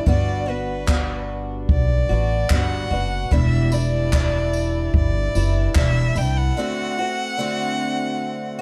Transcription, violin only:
0, 0, Header, 1, 2, 480
1, 0, Start_track
1, 0, Key_signature, 1, "major"
1, 0, Tempo, 811908
1, 41, Time_signature, 4, 2, 24, 8
1, 5093, End_track
2, 0, Start_track
2, 0, Title_t, "Violin"
2, 0, Program_c, 0, 40
2, 60, Note_on_c, 0, 74, 84
2, 293, Note_on_c, 0, 71, 69
2, 302, Note_off_c, 0, 74, 0
2, 767, Note_off_c, 0, 71, 0
2, 1009, Note_on_c, 0, 74, 85
2, 1494, Note_on_c, 0, 78, 91
2, 1503, Note_off_c, 0, 74, 0
2, 1969, Note_on_c, 0, 76, 90
2, 1978, Note_off_c, 0, 78, 0
2, 2205, Note_on_c, 0, 74, 91
2, 2214, Note_off_c, 0, 76, 0
2, 2923, Note_off_c, 0, 74, 0
2, 2930, Note_on_c, 0, 74, 96
2, 3382, Note_off_c, 0, 74, 0
2, 3408, Note_on_c, 0, 76, 90
2, 3650, Note_on_c, 0, 79, 98
2, 3659, Note_off_c, 0, 76, 0
2, 3768, Note_on_c, 0, 78, 109
2, 3777, Note_off_c, 0, 79, 0
2, 5093, Note_off_c, 0, 78, 0
2, 5093, End_track
0, 0, End_of_file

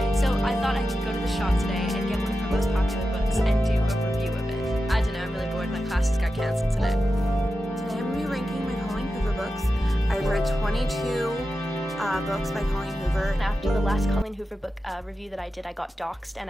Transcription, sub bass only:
0, 0, Header, 1, 2, 480
1, 0, Start_track
1, 0, Tempo, 857143
1, 1888, Time_signature, 4, 2, 24, 8
1, 7963, End_track
2, 0, Start_track
2, 0, Title_t, "Sub bass"
2, 0, Program_c, 0, 38
2, 0, Note_on_c, 0, 31, 104
2, 257, Note_off_c, 0, 31, 0
2, 690, Note_on_c, 0, 33, 51
2, 745, Note_off_c, 0, 33, 0
2, 828, Note_on_c, 0, 33, 93
2, 905, Note_off_c, 0, 33, 0
2, 1410, Note_on_c, 0, 31, 92
2, 1592, Note_off_c, 0, 31, 0
2, 1788, Note_on_c, 0, 28, 97
2, 1865, Note_off_c, 0, 28, 0
2, 1889, Note_on_c, 0, 33, 110
2, 2177, Note_off_c, 0, 33, 0
2, 2611, Note_on_c, 0, 34, 50
2, 2666, Note_off_c, 0, 34, 0
2, 2749, Note_on_c, 0, 34, 87
2, 2825, Note_off_c, 0, 34, 0
2, 3330, Note_on_c, 0, 33, 105
2, 3512, Note_off_c, 0, 33, 0
2, 3710, Note_on_c, 0, 26, 90
2, 3785, Note_off_c, 0, 26, 0
2, 3809, Note_on_c, 0, 31, 97
2, 4174, Note_off_c, 0, 31, 0
2, 5011, Note_on_c, 0, 29, 50
2, 5066, Note_off_c, 0, 29, 0
2, 5149, Note_on_c, 0, 29, 89
2, 5225, Note_off_c, 0, 29, 0
2, 5390, Note_on_c, 0, 34, 84
2, 5465, Note_off_c, 0, 34, 0
2, 5490, Note_on_c, 0, 33, 88
2, 5672, Note_off_c, 0, 33, 0
2, 5730, Note_on_c, 0, 26, 90
2, 6095, Note_off_c, 0, 26, 0
2, 6929, Note_on_c, 0, 26, 46
2, 6984, Note_off_c, 0, 26, 0
2, 7068, Note_on_c, 0, 26, 92
2, 7144, Note_off_c, 0, 26, 0
2, 7308, Note_on_c, 0, 31, 90
2, 7384, Note_off_c, 0, 31, 0
2, 7409, Note_on_c, 0, 26, 87
2, 7591, Note_off_c, 0, 26, 0
2, 7648, Note_on_c, 0, 31, 105
2, 7963, Note_off_c, 0, 31, 0
2, 7963, End_track
0, 0, End_of_file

